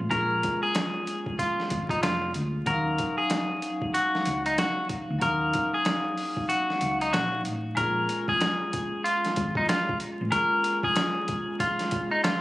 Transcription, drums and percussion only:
0.11 kick loud
0.11 closed hi-hat medium
0.43 kick medium
0.43 closed hi-hat medium
0.75 snare loud
0.75 closed hi-hat loud
1.07 closed hi-hat medium
1.26 kick medium
1.39 kick medium
1.39 closed hi-hat medium
1.60 snare soft
1.70 kick loud
1.70 closed hi-hat medium
1.89 kick loud
1.89 closed hi-hat soft
2.03 snare loud
2.03 closed hi-hat medium
2.34 closed hi-hat medium
2.66 kick loud
2.66 closed hi-hat medium
2.98 kick medium
2.98 closed hi-hat medium
3.30 snare loud
3.30 closed hi-hat loud
3.62 closed hi-hat medium
3.82 kick medium
3.94 closed hi-hat medium
4.15 snare soft
4.26 closed hi-hat medium
4.46 closed hi-hat soft
4.58 snare loud
4.58 closed hi-hat medium
4.89 kick medium
4.89 closed hi-hat medium
5.21 kick loud
5.21 closed hi-hat medium
5.53 kick medium
5.53 closed hi-hat medium
5.85 snare loud
5.85 closed hi-hat loud
6.18 open hi-hat medium
6.37 kick loud
6.50 closed hi-hat medium
6.70 snare soft
6.81 closed hi-hat medium
7.01 closed hi-hat medium
7.13 snare loud
7.13 closed hi-hat medium
7.45 closed hi-hat medium
7.77 kick loud
7.77 closed hi-hat medium
8.09 closed hi-hat medium
8.28 kick loud
8.41 snare loud
8.41 closed hi-hat loud
8.73 kick loud
8.73 closed hi-hat medium
9.05 closed hi-hat medium
9.25 snare soft
9.25 closed hi-hat soft
9.36 kick loud
9.36 closed hi-hat medium
9.55 kick loud
9.69 snare loud
9.69 closed hi-hat medium
9.89 kick loud
10.00 closed hi-hat medium
10.32 kick loud
10.32 closed hi-hat loud
10.64 closed hi-hat medium
10.83 kick loud
10.96 snare loud
10.96 closed hi-hat loud
11.28 kick loud
11.28 closed hi-hat medium
11.60 kick medium
11.60 closed hi-hat medium
11.79 snare soft
11.79 closed hi-hat soft
11.91 kick loud
11.91 closed hi-hat medium
12.24 snare loud
12.24 closed hi-hat medium

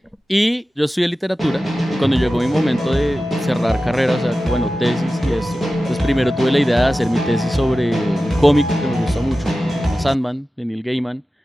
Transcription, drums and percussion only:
1.39 snare medium
1.65 snare medium
1.78 snare medium
1.90 snare medium
2.03 mid tom medium
2.16 kick loud
2.16 closed hi-hat medium
2.40 closed hi-hat medium
2.54 snare loud
2.54 closed hi-hat medium
2.78 closed hi-hat medium
2.93 kick loud
2.93 closed hi-hat medium
3.31 snare loud
3.31 closed hi-hat medium
3.55 closed hi-hat medium
3.69 kick loud
3.69 closed hi-hat medium
3.93 closed hi-hat medium
4.08 snare loud
4.08 closed hi-hat medium
4.32 closed hi-hat medium
4.46 kick loud
4.46 closed hi-hat medium
4.84 snare loud
4.84 closed hi-hat medium
5.08 closed hi-hat medium
5.23 kick loud
5.23 closed hi-hat medium
5.46 closed hi-hat medium
5.61 snare loud
5.61 closed hi-hat medium
5.85 closed hi-hat medium
6.00 kick loud
6.00 closed hi-hat medium
6.38 snare loud
6.38 closed hi-hat medium
6.62 closed hi-hat medium
6.77 kick loud
6.77 closed hi-hat medium
7.00 closed hi-hat medium
7.15 snare loud
7.15 closed hi-hat medium
7.39 closed hi-hat medium
7.54 kick loud
7.54 closed hi-hat medium
7.92 snare loud
7.92 closed hi-hat medium
8.16 closed hi-hat medium
8.31 kick loud
8.31 closed hi-hat medium
8.55 closed hi-hat medium
8.69 snare loud
8.69 closed hi-hat medium
8.93 closed hi-hat medium
9.07 kick loud
9.07 closed hi-hat medium
9.31 kick medium
9.31 closed hi-hat medium
9.46 snare loud
9.46 closed hi-hat medium
9.69 closed hi-hat medium
9.84 kick loud
9.84 closed hi-hat medium
10.08 closed hi-hat medium

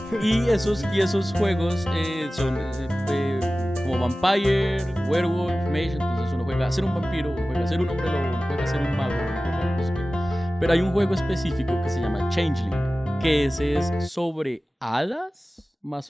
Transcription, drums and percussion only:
0.06 shaker soft
0.32 shaker medium
0.66 shaker medium
0.83 shaker soft
0.92 shaker soft
1.00 shaker medium
1.10 shaker soft
1.36 shaker medium
1.70 shaker medium
2.04 shaker medium
2.13 shaker soft
2.39 shaker medium
2.73 shaker medium
2.90 shaker soft
2.98 shaker soft
3.07 shaker medium
3.41 shaker medium
3.58 shaker soft
3.76 shaker medium
3.84 shaker soft
4.10 shaker medium
4.18 shaker soft
4.35 shaker soft
4.44 shaker medium
4.79 shaker medium
4.96 shaker soft
5.04 shaker soft
5.13 shaker medium

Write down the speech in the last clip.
Y esos, y esos juegos eh, son eh, eh, como Vampire, Werewolf, Mage. Entonces uno juega a ser un vampiro, uno juega a ser un hombre lobo, uno juega a ser un mago, Ajá. uno juega no sé qué. Pero hay un juego específico que se llama Changeling, que ese es sobre hadas, más